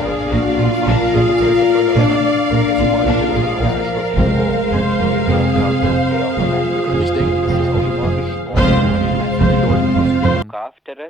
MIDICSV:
0, 0, Header, 1, 9, 480
1, 0, Start_track
1, 0, Tempo, 550964
1, 1715, Time_signature, 4, 2, 24, 8
1, 9081, End_track
2, 0, Start_track
2, 0, Title_t, "Violin section"
2, 0, Program_c, 0, 48
2, 0, Note_on_c, 0, 77, 54
2, 3622, Note_off_c, 0, 77, 0
2, 3633, Note_on_c, 0, 77, 49
2, 7265, Note_off_c, 0, 77, 0
2, 7474, Note_on_c, 0, 77, 57
2, 9081, Note_off_c, 0, 77, 0
2, 9081, End_track
3, 0, Start_track
3, 0, Title_t, "Viola section"
3, 0, Program_c, 1, 48
3, 53, Note_on_c, 1, 68, 53
3, 279, Note_on_c, 1, 66, 54
3, 280, Note_off_c, 1, 68, 0
3, 517, Note_off_c, 1, 66, 0
3, 523, Note_on_c, 1, 65, 52
3, 759, Note_off_c, 1, 65, 0
3, 762, Note_on_c, 1, 70, 58
3, 993, Note_on_c, 1, 68, 52
3, 999, Note_off_c, 1, 70, 0
3, 1233, Note_on_c, 1, 70, 59
3, 1234, Note_off_c, 1, 68, 0
3, 1714, Note_off_c, 1, 70, 0
3, 1714, Note_on_c, 1, 74, 56
3, 2194, Note_on_c, 1, 70, 48
3, 2195, Note_off_c, 1, 74, 0
3, 2435, Note_off_c, 1, 70, 0
3, 2438, Note_on_c, 1, 65, 46
3, 2672, Note_off_c, 1, 65, 0
3, 2673, Note_on_c, 1, 70, 53
3, 2914, Note_off_c, 1, 70, 0
3, 2914, Note_on_c, 1, 68, 46
3, 3151, Note_on_c, 1, 70, 52
3, 3155, Note_off_c, 1, 68, 0
3, 4113, Note_off_c, 1, 70, 0
3, 4118, Note_on_c, 1, 72, 46
3, 4357, Note_off_c, 1, 72, 0
3, 4358, Note_on_c, 1, 70, 43
3, 4597, Note_off_c, 1, 70, 0
3, 4602, Note_on_c, 1, 68, 50
3, 5079, Note_off_c, 1, 68, 0
3, 5082, Note_on_c, 1, 72, 42
3, 5316, Note_on_c, 1, 70, 40
3, 5319, Note_off_c, 1, 72, 0
3, 5556, Note_off_c, 1, 70, 0
3, 5564, Note_on_c, 1, 68, 44
3, 7206, Note_off_c, 1, 68, 0
3, 7473, Note_on_c, 1, 72, 77
3, 7697, Note_off_c, 1, 72, 0
3, 7716, Note_on_c, 1, 68, 35
3, 7786, Note_off_c, 1, 68, 0
3, 7955, Note_on_c, 1, 65, 35
3, 8025, Note_off_c, 1, 65, 0
3, 8188, Note_on_c, 1, 72, 42
3, 8414, Note_off_c, 1, 72, 0
3, 8440, Note_on_c, 1, 68, 37
3, 8510, Note_off_c, 1, 68, 0
3, 8680, Note_on_c, 1, 65, 42
3, 8750, Note_off_c, 1, 65, 0
3, 8915, Note_on_c, 1, 72, 51
3, 9081, Note_off_c, 1, 72, 0
3, 9081, End_track
4, 0, Start_track
4, 0, Title_t, "String section"
4, 0, Program_c, 2, 48
4, 7465, Note_on_c, 2, 72, 70
4, 7466, Note_on_c, 2, 65, 66
4, 7470, Note_on_c, 2, 77, 73
4, 7476, Note_on_c, 2, 60, 67
4, 9081, Note_off_c, 2, 60, 0
4, 9081, Note_off_c, 2, 65, 0
4, 9081, Note_off_c, 2, 72, 0
4, 9081, Note_off_c, 2, 77, 0
4, 9081, End_track
5, 0, Start_track
5, 0, Title_t, "Violin section"
5, 0, Program_c, 3, 48
5, 0, Note_on_c, 3, 74, 41
5, 270, Note_on_c, 3, 70, 40
5, 339, Note_off_c, 3, 70, 0
5, 505, Note_on_c, 3, 65, 45
5, 575, Note_off_c, 3, 65, 0
5, 753, Note_on_c, 3, 62, 55
5, 977, Note_off_c, 3, 62, 0
5, 987, Note_on_c, 3, 65, 41
5, 1057, Note_off_c, 3, 65, 0
5, 1237, Note_on_c, 3, 70, 41
5, 1307, Note_off_c, 3, 70, 0
5, 1719, Note_on_c, 3, 62, 43
5, 1941, Note_off_c, 3, 62, 0
5, 2200, Note_on_c, 3, 70, 39
5, 2270, Note_off_c, 3, 70, 0
5, 2435, Note_on_c, 3, 65, 39
5, 2505, Note_off_c, 3, 65, 0
5, 2673, Note_on_c, 3, 62, 52
5, 2897, Note_off_c, 3, 62, 0
5, 2915, Note_on_c, 3, 65, 42
5, 2984, Note_off_c, 3, 65, 0
5, 3152, Note_on_c, 3, 70, 40
5, 3221, Note_off_c, 3, 70, 0
5, 3628, Note_on_c, 3, 60, 44
5, 3630, Note_on_c, 3, 72, 41
5, 3634, Note_off_c, 3, 74, 0
5, 3855, Note_off_c, 3, 60, 0
5, 4110, Note_on_c, 3, 68, 28
5, 4180, Note_off_c, 3, 68, 0
5, 4353, Note_on_c, 3, 65, 32
5, 4423, Note_off_c, 3, 65, 0
5, 4595, Note_on_c, 3, 60, 47
5, 4819, Note_off_c, 3, 60, 0
5, 4830, Note_on_c, 3, 65, 31
5, 4899, Note_off_c, 3, 65, 0
5, 5076, Note_on_c, 3, 68, 28
5, 5145, Note_off_c, 3, 68, 0
5, 5557, Note_on_c, 3, 60, 32
5, 5780, Note_off_c, 3, 60, 0
5, 6036, Note_on_c, 3, 68, 26
5, 6106, Note_off_c, 3, 68, 0
5, 6280, Note_on_c, 3, 65, 28
5, 6350, Note_off_c, 3, 65, 0
5, 6530, Note_on_c, 3, 60, 39
5, 6747, Note_off_c, 3, 60, 0
5, 6766, Note_on_c, 3, 65, 30
5, 6836, Note_off_c, 3, 65, 0
5, 6997, Note_on_c, 3, 68, 29
5, 7067, Note_off_c, 3, 68, 0
5, 7264, Note_off_c, 3, 72, 0
5, 7485, Note_on_c, 3, 72, 53
5, 9081, Note_off_c, 3, 72, 0
5, 9081, End_track
6, 0, Start_track
6, 0, Title_t, "French horn section"
6, 0, Program_c, 4, 60
6, 0, Note_on_c, 4, 62, 75
6, 712, Note_off_c, 4, 62, 0
6, 763, Note_on_c, 4, 65, 84
6, 1706, Note_on_c, 4, 62, 75
6, 1719, Note_off_c, 4, 65, 0
6, 2651, Note_off_c, 4, 62, 0
6, 2666, Note_on_c, 4, 65, 70
6, 3151, Note_off_c, 4, 65, 0
6, 3157, Note_on_c, 4, 53, 63
6, 3636, Note_off_c, 4, 53, 0
6, 3637, Note_on_c, 4, 56, 67
6, 4597, Note_off_c, 4, 56, 0
6, 4618, Note_on_c, 4, 60, 64
6, 5554, Note_on_c, 4, 65, 60
6, 5567, Note_off_c, 4, 60, 0
6, 7201, Note_off_c, 4, 65, 0
6, 7478, Note_on_c, 4, 56, 72
6, 8401, Note_off_c, 4, 56, 0
6, 8428, Note_on_c, 4, 60, 59
6, 8894, Note_on_c, 4, 65, 65
6, 8911, Note_off_c, 4, 60, 0
6, 9081, Note_off_c, 4, 65, 0
6, 9081, End_track
7, 0, Start_track
7, 0, Title_t, "Cello section"
7, 0, Program_c, 5, 48
7, 279, Note_on_c, 5, 46, 41
7, 348, Note_off_c, 5, 46, 0
7, 515, Note_on_c, 5, 46, 43
7, 585, Note_off_c, 5, 46, 0
7, 755, Note_on_c, 5, 46, 54
7, 824, Note_off_c, 5, 46, 0
7, 987, Note_on_c, 5, 46, 44
7, 1057, Note_off_c, 5, 46, 0
7, 1225, Note_on_c, 5, 46, 43
7, 1295, Note_off_c, 5, 46, 0
7, 1706, Note_on_c, 5, 46, 58
7, 1776, Note_off_c, 5, 46, 0
7, 2190, Note_on_c, 5, 46, 35
7, 2260, Note_off_c, 5, 46, 0
7, 2432, Note_on_c, 5, 46, 39
7, 2502, Note_off_c, 5, 46, 0
7, 2671, Note_on_c, 5, 46, 53
7, 2741, Note_off_c, 5, 46, 0
7, 2921, Note_on_c, 5, 46, 42
7, 2991, Note_off_c, 5, 46, 0
7, 3156, Note_on_c, 5, 46, 37
7, 3226, Note_off_c, 5, 46, 0
7, 3635, Note_on_c, 5, 41, 54
7, 3704, Note_off_c, 5, 41, 0
7, 4121, Note_on_c, 5, 41, 36
7, 4190, Note_off_c, 5, 41, 0
7, 4363, Note_on_c, 5, 41, 34
7, 4433, Note_off_c, 5, 41, 0
7, 4603, Note_on_c, 5, 41, 48
7, 4672, Note_off_c, 5, 41, 0
7, 4837, Note_on_c, 5, 41, 33
7, 4906, Note_off_c, 5, 41, 0
7, 5080, Note_on_c, 5, 41, 29
7, 5149, Note_off_c, 5, 41, 0
7, 5564, Note_on_c, 5, 41, 40
7, 5633, Note_off_c, 5, 41, 0
7, 6041, Note_on_c, 5, 41, 28
7, 6111, Note_off_c, 5, 41, 0
7, 6272, Note_on_c, 5, 41, 27
7, 6342, Note_off_c, 5, 41, 0
7, 6513, Note_on_c, 5, 41, 41
7, 6582, Note_off_c, 5, 41, 0
7, 6751, Note_on_c, 5, 41, 29
7, 6821, Note_off_c, 5, 41, 0
7, 6991, Note_on_c, 5, 41, 27
7, 7061, Note_off_c, 5, 41, 0
7, 7471, Note_on_c, 5, 41, 75
7, 7696, Note_off_c, 5, 41, 0
7, 7718, Note_on_c, 5, 41, 36
7, 7788, Note_off_c, 5, 41, 0
7, 7951, Note_on_c, 5, 41, 34
7, 8021, Note_off_c, 5, 41, 0
7, 8196, Note_on_c, 5, 41, 49
7, 8266, Note_off_c, 5, 41, 0
7, 8437, Note_on_c, 5, 41, 40
7, 8507, Note_off_c, 5, 41, 0
7, 8677, Note_on_c, 5, 41, 39
7, 8747, Note_off_c, 5, 41, 0
7, 8915, Note_on_c, 5, 41, 52
7, 8984, Note_off_c, 5, 41, 0
7, 9081, End_track
8, 0, Start_track
8, 0, Title_t, "Double bass section"
8, 0, Program_c, 6, 48
8, 281, Note_on_c, 6, 34, 40
8, 350, Note_off_c, 6, 34, 0
8, 516, Note_on_c, 6, 34, 44
8, 586, Note_off_c, 6, 34, 0
8, 756, Note_on_c, 6, 34, 57
8, 825, Note_off_c, 6, 34, 0
8, 996, Note_on_c, 6, 34, 44
8, 1065, Note_off_c, 6, 34, 0
8, 1232, Note_on_c, 6, 34, 42
8, 1302, Note_off_c, 6, 34, 0
8, 1711, Note_on_c, 6, 34, 59
8, 1781, Note_off_c, 6, 34, 0
8, 2190, Note_on_c, 6, 34, 39
8, 2260, Note_off_c, 6, 34, 0
8, 2433, Note_on_c, 6, 34, 38
8, 2503, Note_off_c, 6, 34, 0
8, 2668, Note_on_c, 6, 34, 52
8, 2738, Note_off_c, 6, 34, 0
8, 2901, Note_on_c, 6, 34, 40
8, 2971, Note_off_c, 6, 34, 0
8, 3143, Note_on_c, 6, 34, 37
8, 3213, Note_off_c, 6, 34, 0
8, 3633, Note_on_c, 6, 29, 52
8, 3703, Note_off_c, 6, 29, 0
8, 4113, Note_on_c, 6, 29, 33
8, 4183, Note_off_c, 6, 29, 0
8, 4359, Note_on_c, 6, 29, 32
8, 4429, Note_off_c, 6, 29, 0
8, 4595, Note_on_c, 6, 29, 44
8, 4665, Note_off_c, 6, 29, 0
8, 4835, Note_on_c, 6, 29, 34
8, 4905, Note_off_c, 6, 29, 0
8, 5083, Note_on_c, 6, 29, 32
8, 5153, Note_off_c, 6, 29, 0
8, 5560, Note_on_c, 6, 29, 45
8, 5630, Note_off_c, 6, 29, 0
8, 6041, Note_on_c, 6, 29, 26
8, 6111, Note_off_c, 6, 29, 0
8, 6284, Note_on_c, 6, 29, 29
8, 6354, Note_off_c, 6, 29, 0
8, 6524, Note_on_c, 6, 29, 38
8, 6594, Note_off_c, 6, 29, 0
8, 6759, Note_on_c, 6, 29, 30
8, 6829, Note_off_c, 6, 29, 0
8, 6994, Note_on_c, 6, 29, 26
8, 7064, Note_off_c, 6, 29, 0
8, 7470, Note_on_c, 6, 29, 72
8, 7696, Note_off_c, 6, 29, 0
8, 7711, Note_on_c, 6, 29, 39
8, 7780, Note_off_c, 6, 29, 0
8, 7944, Note_on_c, 6, 29, 36
8, 8014, Note_off_c, 6, 29, 0
8, 8190, Note_on_c, 6, 29, 53
8, 8259, Note_off_c, 6, 29, 0
8, 8439, Note_on_c, 6, 29, 36
8, 8508, Note_off_c, 6, 29, 0
8, 8676, Note_on_c, 6, 29, 38
8, 8746, Note_off_c, 6, 29, 0
8, 8921, Note_on_c, 6, 29, 54
8, 8990, Note_off_c, 6, 29, 0
8, 9081, End_track
9, 0, Start_track
9, 0, Title_t, "Taiko and cinematic ensemble drums"
9, 3634, Note_on_c, 9, 41, 44
9, 3721, Note_off_c, 9, 41, 0
9, 7477, Note_on_c, 9, 41, 44
9, 7564, Note_off_c, 9, 41, 0
9, 8196, Note_on_c, 9, 41, 34
9, 8283, Note_off_c, 9, 41, 0
9, 9081, End_track
0, 0, End_of_file